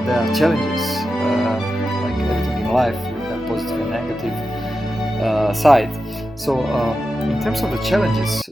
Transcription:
<<
  \new Staff \with { instrumentName = "Violin section" } { \time 4/4 \key d \major \tempo 4 = 115 a''4 c'''16 c'''8 a''16 b''4 d'''8 b''8 | fis''4 a''16 a''8 fis''16 g''8 e''8 d''8 e''8 | fis''2. r4 | r16 e''16 fis''8 a''8 g''16 fis''8. cis'''8 b''8 d'''16 cis'''16 | }
  \new Staff \with { instrumentName = "Violin section" } { \time 4/4 \key d \major << { d''4 d''4 d''4 d''4 | d''4 d''8 cis''8 b'4 cis''4 | d''2 e''4. r8 | d''2 cis''2 | } \\ { a'4 a'4 g'4 g'4 | fis'4 fis'4 e'2 | fis'2 e'4. r8 | a16 d'16 fis'16 d'16 a16 d'16 fis'16 d'16 a16 cis'16 e'16 g'16 e'16 cis'16 a16 cis'16 | } >> }
  \new Staff \with { instrumentName = "Viola section" } { \time 4/4 \key d \major << { d'4 d'4 d'4 d'4 | d'4 d'4 e'2 | d'2 cis'4. r8 | d'2 e'2 | } \\ { c'4 c'4 b4 b4 | a4 a4 b2 | a2 a4. r8 | a1 | } >> }
  \new Staff \with { instrumentName = "Cello section" } { \clef bass \time 4/4 \key d \major a4 c'16 c'8 a16 b4 d'8 b8 | fis4 a16 a8 fis16 g8 e8 d8 e8 | fis2. r4 | d,2 a,2 | }
  \new Staff \with { instrumentName = "Double bass section" } { \clef bass \time 4/4 \key d \major fis,2 g,2 | d,4 fis,,4 g,,2 | a,,2 a,,4. r8 | d,2 a,,2 | }
>>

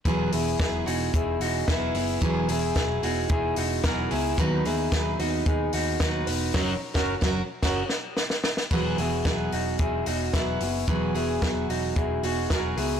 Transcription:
<<
  \new Staff \with { instrumentName = "Clean electric guitar" } { \time 4/4 \key e \lydian \tempo 4 = 111 <gis' b'>8 <e' gis'>4 <dis' fis'>8 <e' gis'>8 <dis' fis'>8 <b e'>4 | <gis' b'>8 <e' gis'>4 <dis' fis'>8 <e' gis'>8 <dis' fis'>8 <fis' ais'>8 <e' gis'>8 | <fis' b'>8 <e' gis'>4 <dis' fis'>8 <dis' gis'>8 <dis' fis'>8 <dis' fis'>4 | <ais' cis''>8 r16 <fis' ais'>8 r2 r8. |
<gis' b'>8 <e' gis'>4 <dis' fis'>8 <e' gis'>8 <dis' fis'>8 <b e'>4 | <gis' b'>8 <e' gis'>4 <dis' fis'>8 <e' gis'>8 <dis' fis'>8 <fis' ais'>8 <e' gis'>8 | }
  \new Staff \with { instrumentName = "Steel-string acoustic guitar" } { \time 4/4 \key e \lydian <e fis b e' gis'>8 <b e' gis'>8 <fis b e' gis'>8 <b e' gis'>4. <fis b e' gis'>8 <b e' gis'>8 | <e fis b e' gis'>8 <b e' gis'>8 <fis b e' gis'>8 <b e' gis'>4. <fis b e' gis'>8 <b e' gis'>8 | <dis fis b dis' b'>8 <b dis' b'>8 <fis b dis' b'>8 <b dis' b'>4. <fis b dis' b'>8 <b dis' b'>8 | <fis cis' fis' ais'>8 r16 <cis' fis' ais'>8 <fis cis' fis' ais'>8 r16 <cis' fis' ais'>8 r4. |
<e fis b fis' gis'>8 <b fis' gis'>8 <fis b fis' gis'>4. <b fis' gis'>8 <fis b fis' gis'>8 <b fis' gis'>8 | <e fis b fis' gis'>8 <b fis' gis'>8 <fis b fis' gis'>4. <b fis' gis'>8 <fis b fis' gis'>8 <b fis' gis'>8 | }
  \new Staff \with { instrumentName = "Picked electric bass" } { \clef bass \time 4/4 \key e \lydian e,,8 e,,8 e,,8 e,,8 e,,8 e,,8 e,,8 fis,,8 | e,,8 e,,8 e,,8 e,,8 e,,8 e,,8 e,,8 cis,8 | dis,8 dis,8 dis,8 dis,8 dis,8 dis,8 dis,8 e,,8 | fis,,8 r16 fis,,8 fis,,8 r16 fis,,8 r4. |
e,,8 e,,8 e,,8 e,,8 e,,8 e,,8 e,,8 fis,,8 | e,,8 e,,8 e,,8 e,,8 e,,8 e,,8 e,,8 cis,8 | }
  \new DrumStaff \with { instrumentName = "Drums" } \drummode { \time 4/4 <hh bd>8 hho8 <hh bd sn>8 hho8 <hh bd>8 hho8 <hh bd sn>8 hho8 | <hh bd>8 hho8 <hh bd sn>8 hho8 <hh bd>8 hho8 <hh bd sn>8 hho8 | <hh bd>8 hho8 <hh bd sn>8 hho8 <hh bd>8 hho8 <hh bd sn>8 hho8 | <cymc bd sn>8. <bd sn>16 r16 <bd sn>8. <cymc bd sn>8 sn8 sn16 sn16 sn16 sn16 |
<cymc bd>8 hho8 <hh bd sn>8 hho8 <hh bd>8 hho8 <hh bd sn>8 hho8 | <hh bd>8 hho8 <hh bd sn>8 hho8 <hh bd>8 hho8 <hh bd sn>8 hho8 | }
>>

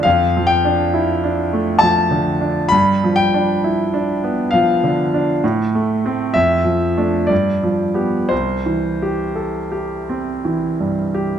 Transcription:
<<
  \new Staff \with { instrumentName = "Grand piano" } { \time 3/4 \key c \major \tempo 4 = 65 f''8 g''4. a''4 | b''8 g''4. f''4 | r4 e''4 d''4 | c''2~ c''8 r8 | }
  \new Staff \with { instrumentName = "Grand piano" } { \time 3/4 \key c \major \tuplet 3/2 { f,8 f8 d'8 e'8 d'8 a8 f8 d8 d'8 } | \tuplet 3/2 { g,8 f8 d'8 e'8 d'8 b8 f8 d8 d'8 } | \tuplet 3/2 { a,8 a8 <a c'>8 f,8 f8 <a d'>8 g,8 f8 <b g'>8 } | \tuplet 3/2 { c,8 e8 g'8 a'8 g'8 c'8 e8 g,8 g'8 } | }
>>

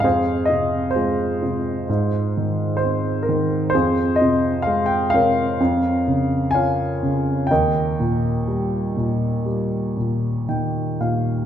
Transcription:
<<
  \new Staff \with { instrumentName = "Grand piano" } { \time 4/4 \key ees \mixolydian \tempo 4 = 64 << { f''8 ees''8 c''2 c''8 bes'8 | c''8 ees''8 f''16 g''16 f''4. aes''4 | g''2. g''8 f''8 | } \\ { <aes' c''>4 <f' aes'>2 r4 | <f' aes'>4. <bes' des''>4. <des'' f''>4 | <bes' ees''>2. r4 | } >> }
  \new Staff \with { instrumentName = "Grand piano" } { \clef bass \time 4/4 \key ees \mixolydian f,8 c8 aes8 c8 aes,8 ees8 c'8 ees8 | f,8 c8 aes8 c8 f,8 des8 f'8 des8 | ees,8 bes,8 g8 bes,8 g8 bes,8 ees8 bes,8 | }
>>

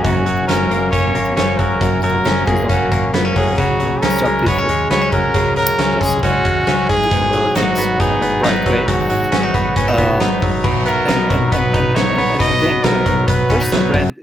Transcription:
<<
  \new Staff \with { instrumentName = "Trumpet" } { \time 4/4 \key b \lydian \tempo 4 = 136 fis'4 ais'4 cis''4 cis''8 ais'8~ | ais'8 ais'4 gis'8 fis'4 r8 gis'8 | fis'4 ais'4 cis''4 cis''8 ais'8~ | ais'8 ais'4 gis'8 fis'4. gis'8~ |
gis'4 fis'4 gis'4 b'4 | fis'2.~ fis'8 r8 | r8 ais'4. b'4 cis''4 | dis''4 ais'4 b'4. r8 | }
  \new Staff \with { instrumentName = "Clean electric guitar" } { \time 4/4 \key b \lydian <fis, fis ais cis'>8 fis8 cis'8 ais8 cis'8 ais8 cis'8 fis8 | fis,8 fis8 cis'8 ais8 cis'8 ais8 b16 cis'16 fis8 | cis8 fis8 cis'8 gis8 b16 cis'16 gis8 b16 cis'16 fis8 | cis8 fis8 cis'8 gis8 cis'8 gis8 cis'8 gis,8 |
gis,8 fis8 dis'8 b8 dis'8 b8 dis'8 fis8 | gis,8 fis8 cis'16 dis'16 b8 cis'16 dis'16 b8 dis'8 fis8 | b,8 b8 dis'8 fis8 b8 dis'8 fis8 b8 | b,8 b8 dis'8 fis8 b8 cis'16 dis'16 fis8 fis,8 | }
  \new Staff \with { instrumentName = "Steel-string acoustic guitar" } { \clef bass \time 4/4 \key b \lydian <fis, cis fis ais cis'>8 <fis ais cis'>8 <cis fis ais cis'>8 <fis ais cis'>8 <fis, cis fis ais cis'>8 <fis ais cis'>8 <cis fis ais cis'>8 <fis ais cis'>8 | <fis, cis fis ais cis'>8 <fis ais cis'>8 <cis fis ais cis'>8 <fis ais cis'>8 <fis, cis fis ais cis'>8 <fis ais cis'>8 <cis fis ais cis'>8 <fis ais cis'>8 | <cis fis gis cis'>8 <fis gis cis'>8 <cis fis gis cis'>8 <fis gis cis'>8 <cis fis gis cis'>8 <fis gis>8 <cis fis gis cis'>8 <fis gis cis'>8 | <cis fis gis cis'>8 <fis gis cis'>8 <cis fis gis cis'>8 <fis gis cis'>8 <cis fis gis cis'>8 <fis gis cis'>8 <cis fis gis cis'>8 <fis b dis'>8 |
<gis, dis fis b dis'>8 <fis b dis'>8 <dis fis b dis'>8 <fis b dis'>8 <gis, dis fis b dis'>8 <fis b dis'>8 <dis fis b dis'>8 <fis b dis'>8 | <gis, dis fis b dis'>8 <fis b dis'>8 <dis fis b dis'>8 <fis b dis'>8 <gis, dis fis b dis'>8 <fis b dis'>8 <dis fis b dis'>8 <fis b dis'>8 | <b, fis b dis'>8 <fis b dis'>8 <b, fis b dis'>8 <fis b dis'>8 <b, fis b dis'>8 <fis b dis'>8 <b, fis b dis'>8 <fis b dis'>8 | <b, fis b dis'>8 <fis b dis'>8 <b, fis b dis'>8 <fis b dis'>8 <b, fis b dis'>8 <fis b dis'>8 <b, fis b dis'>8 <fis ais cis'>8 | }
  \new Staff \with { instrumentName = "Fingered electric bass" } { \clef bass \time 4/4 \key b \lydian fis,,4 fis,,8 fis,,8 fis,,8 gis,,8 fis,,8 fis,,8 | fis,,4 fis,,8 fis,,8 fis,,8 gis,,8 fis,,8 fis,,8 | cis,4 cis,8 cis,8 cis,8 dis,8 cis,8 cis,8 | cis,4 cis,8 cis,8 cis,8 dis,8 cis,8 gis,,8~ |
gis,,4 gis,,8 gis,,8 gis,,8 gis,,8 gis,,8 gis,,8 | gis,,4 gis,,8 gis,,8 gis,,8 ais,,8 gis,,8 gis,,8 | b,,4 b,,8 b,8 b,,8 b,8 b,,8 ais,,8 | b,,4 b,,8 b,8 b,,8 b,8 b,,8 fis,,8 | }
  \new DrumStaff \with { instrumentName = "Drums" } \drummode { \time 4/4 <hh bd>8 hh8 <hh sn>8 hh8 <hh bd>8 hh8 <hh sn>8 <hh bd>8 | <hh bd>8 hh8 <hh sn>8 <hh bd>8 <hh bd>8 <hh bd>8 <hh sn>8 <hho bd>8 | <hh bd>8 hh8 <hh sn>8 hh8 <hh bd>8 hh8 <hh sn>8 <hh bd>8 | <hh bd>8 hh8 <hh sn>8 <hh bd>8 <hh bd>8 <hh bd>8 <hh sn>8 <hh bd>8 |
<hh bd>8 hh8 <hh sn>8 hh8 <hh bd>8 hh8 <hh sn>8 <hh bd>8 | <hh bd>8 hh8 <hh sn>8 <hh bd>8 <hh bd>8 <hh bd>8 <hh sn>8 <hho bd>8 | <cymc bd>8 hh8 <hh sn>8 <hh bd>8 <hh bd>8 <hh bd>8 <hh sn>8 hho8 | <hh bd>8 hh8 <hh sn>8 <hh bd>8 <hh bd>8 <hh bd>8 <hh sn>8 <hho bd>8 | }
>>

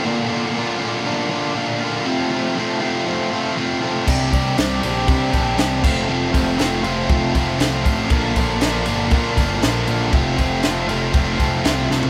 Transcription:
<<
  \new Staff \with { instrumentName = "Overdriven electric guitar" } { \time 4/4 \key f \major \tempo 4 = 119 <bes, d bes d' f'>8 <bes d' f'>8 <d bes d' f'>8 <bes, d bes d' f'>8 <d bes d' f'>8 <bes d' f'>8 <bes, d bes d' f'>8 <bes d' f'>8 | <f, c f a c' f'>8 <f a c' f'>8 <f a c' f'>8 <f, c f a c' f'>8 <f a c' f'>8 <f a c' f'>8 <f, c f a c' f'>8 <f a c' f'>8 | <c g c' d' g'>8 <c' d' g'>8 <g c' d' g'>8 <c g c' d' g'>8 <g c' d' g'>8 <c' d' g'>8 <c g c' d' g'>8 <f, c f a c' f'>8 | <f, c f a c' f'>8 <f a c' f'>8 <f a c' f'>8 <f, c f a c' f'>8 <f a c' f'>8 <f a c' f'>8 <f, c f a c' f'>8 <f a c' f'>8 |
<bes, d bes d' f'>8 <bes d' f'>8 <d bes d' f'>8 <bes, d bes d' f'>8 <d bes d' f'>8 <bes d' f'>8 <bes, d bes d' f'>8 <bes d' f'>8 | <f, c f a c' f'>8 <f a c' f'>8 <f a c' f'>8 <f, c f a c' f'>8 <f a c' f'>8 <f a c' f'>8 <f, c f a c' f'>8 <f a c' f'>8 | }
  \new Staff \with { instrumentName = "Picked electric bass" } { \clef bass \time 4/4 \key f \major r1 | r1 | c,8 c,8 c,8 bes,,8 c8 bes,,8 c,8 f,,8 | f,,8 f,,8 f,,8 f,,8 f,,8 f,,8 c,8 a,,8 |
bes,,8 bes,,8 bes,,8 g,,8 bes,8 g,,8 bes,,8 bes,,8 | f,,8 f,,8 f,,8 f,,8 f,,8 f,,8 c,8 c,8 | }
  \new DrumStaff \with { instrumentName = "Drums" } \drummode { \time 4/4 r4 r4 r4 r4 | r4 r4 r4 r4 | <cymc bd>8 <bd cymr>8 <cymr sn>8 cymr8 <bd cymr>8 <bd cymr>8 <cymr sn>8 <cymc bd>8 | r8 <bd cymr>8 <cymr sn>8 cymr8 <bd cymr>8 <bd cymr>8 <cymr sn>8 <bd cymr>8 |
<bd cymr>8 <bd cymr>8 <cymr sn>8 cymr8 <bd cymr>8 <bd cymr>8 <cymr sn>8 cymr8 | <bd cymr>8 <bd cymr>8 <cymr sn>8 cymr8 <bd cymr>8 <bd cymr>8 <cymr sn>8 sn16 tomfh16 | }
>>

